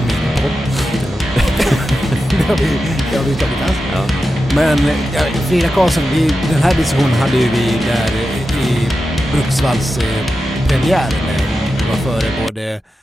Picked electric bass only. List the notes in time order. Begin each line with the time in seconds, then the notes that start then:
0.10 D#1
0.37 C#1
0.64 C1
0.79 A#1
0.93 C1
1.20 C1
1.48 C1
1.75 C1
1.88 F#1
2.02 C1
2.16 C1
2.30 D#1
2.57 C#1
2.84 C1
2.99 A#1
3.12 C1
3.40 C1
3.68 C1
3.96 C1
4.09 F#1
4.24 C1
4.37 C1
4.51 D#1
4.78 C#1
5.05 C1
5.19 A#1
5.33 C1
5.61 C1
5.88 C1
6.15 C1
6.29 F#1
6.42 C1
6.55 C1
6.70 D#1
6.97 F#1
7.24 C1
7.79 C#1
7.93 C1
8.07 C1
8.34 C1
8.49 F#1
8.62 C1
8.76 C1
8.90 D#1
9.18 C#1
9.47 C1
9.59 A#1
9.74 C1
10.01 C1
10.28 C1
10.57 C1
10.69 F#1
10.83 C1
10.97 C1
11.11 D#1
11.38 C#1
11.65 C1
11.79 A#1
11.92 C1
12.21 C1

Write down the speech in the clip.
min podd. ja. det, har vi, det har vi slagit fast. ja. Men ja, Frida Karlsson, vi, den här diskussionen hade ju vi där i Bruksvalls eh, premiär när hon var före både